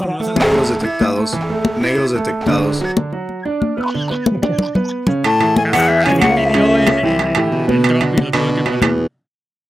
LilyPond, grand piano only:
\new Staff \with { instrumentName = "Grand piano" } { \time 4/4 \key a \major \tempo 4 = 184 r8 <a a'>8 <e e'>8 <a a'>4 <e' e''>4 <a a'>8 | <e e'>8 <a a'>4 <e' e''>4 <a a'>4 <d d'>8~ | <d d'>8 <fis fis'>8 <d d'>8 <fis fis'>4 <d' d''>4 <b b'>8 | <d d'>8 <b b'>4 <d' d''>4 <b b'>4 <cis cis'>8 |
r8 <e e' gis'>4 <e e' gis'>4 <cis cis' cis''>8 <cis cis' cis''>4 | <cis cis' cis''>4 <cis cis' cis''>8 <e e' g'>4 <e e' g'>4 <b, b b'>8~ | <b, b b'>8 <d d' fis'>4 <d d' fis'>4 <b, b b'>8 <b, b b'>4 | }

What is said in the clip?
Unidos negros detectados, negros detectados. Alguien pidió el, el, el, drop y lo tuve que poner.